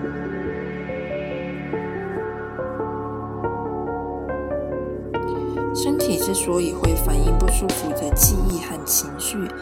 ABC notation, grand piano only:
X:1
M:4/4
L:1/8
Q:1/4=141
K:Dm
V:1 name="Grand piano"
A G A2 c d c z | A G A2 c A3 | B A B2 c d c z | B A B2 d B3 |
A G A2 c d c z |]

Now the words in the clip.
之所以会反映不舒服的记忆和情绪，